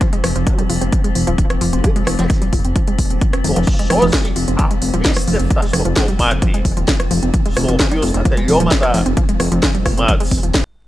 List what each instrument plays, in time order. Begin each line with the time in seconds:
Already playing: synth drone F3 C4
0.01 synth arpeggio sound F3, kick, closed hi-hat
0.13 synth arpeggio sound G#3, closed hi-hat
0.24 detuned saw bass F1, synth arpeggio sound F3, cross-stick, open hi-hat
0.36 detuned saw bass F1, synth arpeggio sound F3, closed hi-hat
0.47 synth arpeggio sound D#3, kick, closed hi-hat
0.58 synth arpeggio sound G3, closed hi-hat
0.69 detuned saw bass F1, synth arpeggio sound F4, open hi-hat
0.81 detuned saw bass F1, synth arpeggio sound C4, closed hi-hat
0.92 synth arpeggio sound F3, kick, closed hi-hat
1.04 synth arpeggio sound G#3, closed hi-hat
1.15 detuned saw bass F1, synth arpeggio sound F3, open hi-hat
1.27 detuned saw bass D#1, synth arpeggio sound F3, closed hi-hat
1.38 synth arpeggio sound D#3, kick, closed hi-hat
1.50 synth arpeggio sound F3, cross-stick, closed hi-hat
1.61 detuned saw bass F1, synth arpeggio sound F3, open hi-hat
1.73 detuned saw bass F1, synth arpeggio sound C4, closed hi-hat
1.84 synth arpeggio sound F3, kick, closed hi-hat
1.96 synth arpeggio sound G#3, closed hi-hat
2.07 detuned saw bass F1, synth arpeggio sound F3, cross-stick, open hi-hat
2.19 detuned saw bass F1, synth arpeggio sound F3, closed hi-hat
2.30 synth arpeggio sound D#3, kick, closed hi-hat
2.42 synth arpeggio sound G3, closed hi-hat
2.53 detuned saw bass F1, synth arpeggio sound F4, kick, open hi-hat
2.65 detuned saw bass F1, synth arpeggio sound C4, closed hi-hat
2.76 synth arpeggio sound F3, kick, closed hi-hat
2.88 synth arpeggio sound G#3, closed hi-hat
2.99 detuned saw bass F1, synth arpeggio sound F3, kick, open hi-hat
3.10 detuned saw bass D#1, synth arpeggio sound C4, closed hi-hat
3.21 synth arpeggio sound F3, kick, closed hi-hat
3.33 synth arpeggio sound C#4, cross-stick, closed hi-hat
3.44 detuned saw bass F1, synth arpeggio sound D#3, open hi-hat
3.56 detuned saw bass F1, synth arpeggio sound F3, closed hi-hat
3.67 synth arpeggio sound F3, kick, closed hi-hat
3.79 synth arpeggio sound G#3, closed hi-hat
3.90 detuned saw bass F1, synth arpeggio sound F3, cross-stick, open hi-hat
4.02 detuned saw bass F1, synth arpeggio sound F3, closed hi-hat
4.13 synth arpeggio sound D#3, kick, snare, closed hi-hat
4.25 synth arpeggio sound G3, closed hi-hat
4.36 detuned saw bass F1, synth arpeggio sound F4, open hi-hat
4.48 detuned saw bass F1, synth arpeggio sound C4, closed hi-hat
4.59 synth arpeggio sound F3, kick, closed hi-hat
4.71 synth arpeggio sound G#3, closed hi-hat
4.82 detuned saw bass F1, synth arpeggio sound F3, open hi-hat
4.94 detuned saw bass D#1, synth arpeggio sound F3, closed hi-hat
5.05 synth arpeggio sound D#3, kick, snare, closed hi-hat
5.17 synth arpeggio sound F3, cross-stick, closed hi-hat
5.28 detuned saw bass F1, synth arpeggio sound F3, open hi-hat
5.39 detuned saw bass F1, synth arpeggio sound C4, closed hi-hat
5.50 synth arpeggio sound F3, kick, closed hi-hat
5.62 synth arpeggio sound G#3, closed hi-hat
5.73 detuned saw bass F1, synth arpeggio sound F3, cross-stick, open hi-hat
5.85 detuned saw bass F1, synth arpeggio sound F3, closed hi-hat
5.96 synth arpeggio sound D#3, kick, snare, closed hi-hat
6.08 synth arpeggio sound G3, closed hi-hat
6.19 detuned saw bass F1, synth arpeggio sound F4, kick, open hi-hat
6.31 detuned saw bass F1, synth arpeggio sound C4, closed hi-hat
6.42 synth arpeggio sound F3, kick, closed hi-hat
6.54 synth arpeggio sound G#3, closed hi-hat
6.65 detuned saw bass F1, synth arpeggio sound F3, kick, open hi-hat
6.77 detuned saw bass D#1, synth arpeggio sound F3, closed hi-hat
6.88 synth arpeggio sound D#3, kick, snare, closed hi-hat
7.00 synth arpeggio sound F3, cross-stick, closed hi-hat
7.11 detuned saw bass F1, synth arpeggio sound F3, open hi-hat
7.23 detuned saw bass F1, synth arpeggio sound C4, closed hi-hat
7.34 synth arpeggio sound F3, kick, closed hi-hat
7.46 synth arpeggio sound G#3, closed hi-hat
7.57 detuned saw bass F1, synth arpeggio sound F3, cross-stick, open hi-hat
7.68 detuned saw bass F1, synth arpeggio sound F3, closed hi-hat
7.79 synth arpeggio sound D#3, kick, snare, closed hi-hat
7.91 synth arpeggio sound G3, closed hi-hat
8.02 detuned saw bass F1, synth arpeggio sound F4, open hi-hat
8.14 detuned saw bass F1, synth arpeggio sound C4, closed hi-hat
8.25 synth arpeggio sound F3, kick, closed hi-hat
8.37 synth arpeggio sound G#3, closed hi-hat
8.48 detuned saw bass F1, synth arpeggio sound F3, open hi-hat
8.60 detuned saw bass D#1, synth arpeggio sound F3, closed hi-hat
8.71 synth arpeggio sound D#3, kick, snare, closed hi-hat
8.83 synth arpeggio sound F3, cross-stick, closed hi-hat
8.94 detuned saw bass F1, synth arpeggio sound F3, open hi-hat
9.06 detuned saw bass F1, synth arpeggio sound C4, closed hi-hat
9.17 synth arpeggio sound F3, kick, closed hi-hat
9.29 synth arpeggio sound G#3, closed hi-hat
9.40 detuned saw bass F1, synth arpeggio sound F3, cross-stick, open hi-hat
9.52 detuned saw bass F1, synth arpeggio sound F3, closed hi-hat
9.63 synth arpeggio sound D#3, kick, snare, closed hi-hat
9.75 synth arpeggio sound G3, closed hi-hat
9.86 detuned saw bass F1, synth arpeggio sound F4, kick, cross-stick, open hi-hat
9.97 detuned saw bass F1, synth arpeggio sound C4, closed hi-hat
10.09 synth arpeggio sound F3, kick, closed hi-hat
10.20 synth arpeggio sound G#3, closed hi-hat
10.31 detuned saw bass F1, synth arpeggio sound C4, kick, open hi-hat
10.43 detuned saw bass D#1, synth arpeggio sound F3, closed hi-hat
10.54 synth arpeggio sound F3, kick, snare, closed hi-hat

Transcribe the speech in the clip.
Κάτι άλλο δεν υπάρχει. Δεν- Εντάξει. Το σώζει απίστευτα στο κομμάτι στο οποίο στα τελειώματα του μάτς